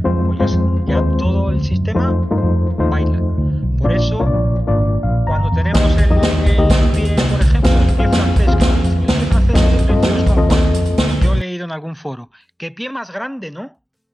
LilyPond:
<<
  \new Staff \with { instrumentName = "Reed electric piano" } { \time 4/4 \key f \dorian \tempo 4 = 126 << { r1 | r1 | r2 r8 f''8 bes''4 | r1 |
r1 | r1 | } \\ { <aes c' f' c''>8 r16 <aes c' f' c''>8. r16 <aes c' f' ces'' c''>4. r8. | <a ees' f' c''>8 r16 <a ees' f' bes' c''>8. r16 <a ees' f' c''>4. r8. | <bes d' f' d''>8 r16 <bes d' f' des'' d''>8. r16 <bes d' f' d''>4. r8. | <bes ees' g' ees''>8 r16 <bes ees' f' g' ees''>8. r16 <bes ees' g' ees''>4. r8. |
<c' f' aes' f''>8 r16 <c' f' aes' f''>8. r16 <c' f' g' aes' f''>4. r8. | <c' f' a' ees''>8 r16 <c' f' a' ees''>8. r16 <c' f' a' ees''>4. r8. | } >> }
  \new Staff \with { instrumentName = "Fingered electric bass" } { \clef bass \time 4/4 \key f \dorian f,8. g,16 f,8. ees,8. f,8 d,8 ges,8 | f,8. g,16 f,8. ees,8. f,8 d,8 ces,8 | bes,,8. c,16 bes,,8. aes,,8. bes,,8 g,,8 fes,8 | ees,8. f,16 ees,8. d,8. ees,8 c,8 d,8 |
f,8. g,16 f,8. ees,8. f,8 d,8 ges,8 | f,8. g,16 f,8. ees,8. f,8 d,8 ces,8 | }
  \new DrumStaff \with { instrumentName = "Drums" } \drummode { \time 4/4 r4 r4 r4 r4 | r4 r4 r4 r4 | r4 r4 r4 r4 | <hh bd sn>8 <hh bd>8 <hh sn>8 <hh bd>8 <hh bd sn>8 hh16 hh16 <hh sn>16 hh16 <hh bd>8 |
<hh bd sn>16 sn16 <hh bd>8 <hh sn>8 <hh bd>8 <hh bd sn>8 hh8 <hh sn>16 hh16 <hh bd>8 | <hh bd sn>16 sn16 <hh bd>8 <hh sn>8 <hh bd>8 <hh bd sn>8 hh16 hh16 <hh sn>16 hh16 <hh bd>8 | }
>>